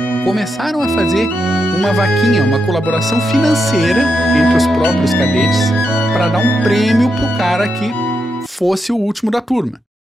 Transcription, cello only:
0.00 0.61 B2 medium
0.81 1.29 E2 medium
1.32 1.82 F#2 medium
1.83 2.58 G#2 medium
2.85 3.88 A2 medium
3.86 4.88 E2 loud
4.87 5.37 F#2 medium
5.36 5.85 G#2 medium
5.86 6.86 A2 medium
6.88 7.40 G#2 medium
7.39 7.92 A2 medium
7.92 8.45 B2 medium

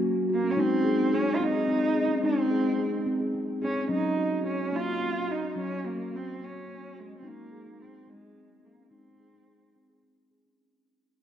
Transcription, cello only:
0.34 0.53 A#3 medium
0.51 0.61 C#4 medium
0.59 1.16 C4 medium
1.14 1.37 C#4 medium
1.35 1.44 F4 medium
1.43 2.24 D#4 medium
2.25 3.03 C4 medium
3.63 3.88 C#4 medium
3.91 4.42 D#4 medium
4.47 4.77 C#4 medium
4.76 5.33 F4 medium
5.31 5.58 D#4 medium
5.60 5.88 C#4 medium
5.86 6.17 A#3 medium
6.16 6.46 C4 medium
6.44 7.01 C#4 medium
7.00 7.17 G#3 medium
7.18 7.29 C4 medium
7.27 7.83 A#3 medium
7.82 8.11 C4 medium
8.10 8.67 G#3 medium
8.66 8.92 A#3 medium
8.93 9.99 C4 medium

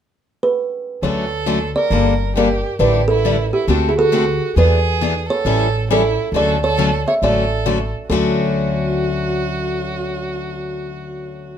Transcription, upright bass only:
1.02 1.73 D2 medium
1.90 2.62 G1 medium
2.79 3.50 A1 medium
3.68 4.39 D2 medium
4.56 5.27 E2 medium
5.45 6.16 A1 medium
6.32 7.03 D2 medium
7.22 7.92 A1 medium
8.10 11.58 D2 medium

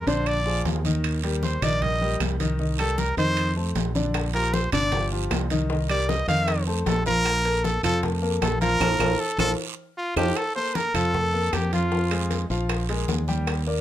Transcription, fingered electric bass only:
0.07 0.61 A#1 medium
0.65 1.56 D#2 medium
1.62 2.16 A#1 medium
2.20 3.12 C2 medium
3.17 3.72 F2 medium
3.75 4.67 A#1 medium
4.72 5.27 G1 loud
5.31 6.22 C2 medium
6.28 6.82 F2 medium
6.86 7.77 A#1 medium
7.83 8.38 F2 loud
8.41 8.78 A#1 medium
8.80 8.95 A#1 loud
8.99 9.14 A#1 loud
9.38 9.53 A#1 loud
10.16 10.31 F2 loud
10.94 11.49 F2 medium
11.53 12.44 F2 medium
12.50 13.04 A#1 medium
13.08 13.80 D#2 medium

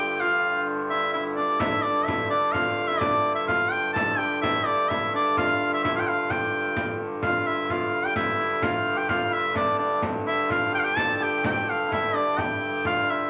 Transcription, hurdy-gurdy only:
0.00 1.61 G2 medium
0.00 1.60 D3 medium
1.60 7.22 G2 medium
1.60 7.23 D3 medium
7.22 12.85 G2 medium
7.22 12.85 D3 medium
12.85 13.30 G2 medium
12.85 13.30 D3 medium

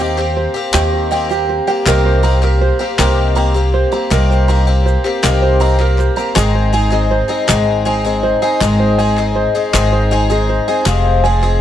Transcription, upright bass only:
0.00 0.46 D#2 loud
0.74 1.58 D#2 medium
1.86 2.71 C2 loud
2.99 3.83 C2 loud
4.11 4.96 C2 loud
5.24 6.08 C2 medium
6.36 7.21 G#1 loud
7.49 8.33 G#1 medium
8.61 9.46 G#1 loud
9.74 10.58 G#1 medium
10.86 11.60 F1 loud

